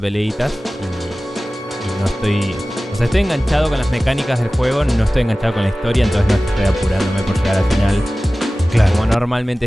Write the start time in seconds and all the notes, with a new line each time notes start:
0.28 B2 A3 D4 F#4 A4 B4 C#6, closed hi-hat
0.32 C#5
0.39 snare
0.47 snare, closed hi-hat
0.65 snare, closed hi-hat
0.82 D4 F#4 A4 B4 C#5, closed hi-hat
0.91 snare
1.00 closed hi-hat
1.10 snare
1.18 closed hi-hat, open hi-hat
1.34 D4 F#4 A4 B4 C#5, snare, closed hi-hat
1.53 closed hi-hat
1.69 D4 F#4 A4 B4, closed hi-hat
1.73 C#5
1.80 snare
1.88 snare, closed hi-hat
1.98 closed hi-hat
2.06 snare, closed hi-hat
2.22 D4 F#4 A4 B4, closed hi-hat
2.26 D5
2.42 closed hi-hat
2.51 snare
2.59 closed hi-hat
2.69 snare
2.77 snare, closed hi-hat
2.94 closed hi-hat
3.04 snare
3.10 B1 D4 F#4 A4 B4, kick, closed hi-hat
3.14 C#5
3.23 snare
3.30 snare, closed hi-hat
3.39 B1
3.47 snare, closed hi-hat
3.64 F#1 D4 F#4 A4 B4 C#5, closed hi-hat
3.74 snare
3.83 B1, closed hi-hat
3.92 snare
3.99 kick, closed hi-hat, open hi-hat
4.17 D4 F#4 A4 B4 C#5, snare, closed hi-hat
4.35 closed hi-hat
4.51 D4 F#4 A4 B4, kick, closed hi-hat
4.56 C#5
4.62 snare
4.71 snare, closed hi-hat
4.80 B1, closed hi-hat
4.88 snare, closed hi-hat
5.05 F#1 D4 F#4 A4 B4 D5, closed hi-hat
5.40 D4 F#4 A4 B4 D5
5.49 D4 F#4 A4 B4
5.53 D5
5.92 B1 A3 D4 F#4 A4 B4 C#6, kick, closed hi-hat, sub drop
5.97 C#5
6.03 A4, snare
6.12 snare, closed hi-hat
6.22 B1
6.29 F#4, snare, closed hi-hat
6.46 F#1 D4 F#4 A4 B4 C#5, closed hi-hat
6.56 A4
6.65 B1, closed hi-hat
6.74 B4, snare
6.82 kick, closed hi-hat, open hi-hat
6.99 D4 F#4 A4 B4 C#5, snare, closed hi-hat
7.18 closed hi-hat
7.27 snare
7.33 D4 F#4 A4 B4, kick, closed hi-hat
7.38 C#5
7.45 B4, snare
7.53 snare, closed hi-hat
7.63 B1, closed hi-hat
7.71 D5, snare, closed hi-hat
7.86 F#1 D4 F#4 A4 B4, closed hi-hat, open hi-hat
7.91 D5
8.06 closed hi-hat
8.16 snare
8.24 kick, closed hi-hat
8.33 snare
8.41 snare, closed hi-hat
8.59 E2, snare, closed hi-hat
8.68 snare
8.75 B1 D4 F#4 A4 B4, kick, closed hi-hat
8.79 C#5
8.86 snare
8.94 snare, closed hi-hat
9.04 B1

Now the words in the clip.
peleitas y, y no estoy... O sea, estoy enganchado con las mecánicas del juego, no estoy enganchado con la historia, entonces no es que estoy apurándome por llegar al final, Claro. como normalmente